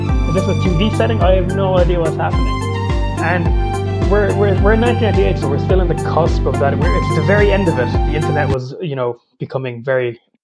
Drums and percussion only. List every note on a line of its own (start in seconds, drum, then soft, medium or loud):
0.09 kick loud
0.38 shaker medium
0.65 kick loud
0.65 cross-stick loud
0.94 shaker medium
1.21 kick loud
1.49 shaker medium
1.77 kick loud
1.77 cross-stick medium
2.06 shaker medium
2.33 kick loud
2.62 shaker medium
2.89 kick loud
2.89 cross-stick loud
3.18 shaker medium
3.46 kick loud
3.74 shaker medium
4.02 kick loud
4.02 cross-stick medium
4.30 shaker medium
4.58 kick loud
4.86 shaker medium
5.14 kick loud
5.14 cross-stick medium
5.42 shaker medium
5.70 kick loud
5.98 shaker medium
6.26 kick loud
6.26 cross-stick medium
6.54 shaker medium
6.82 kick loud
7.11 shaker medium
7.38 kick loud
7.38 cross-stick medium
7.66 shaker medium
7.94 kick loud
8.22 shaker medium
8.50 kick loud
8.50 cross-stick medium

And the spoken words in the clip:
Is this a TV setting? I have no idea what's happening. And we're we're we're in 1998, so we're still in the cusp of that. We're it's the very end of it. The internet was you know becoming very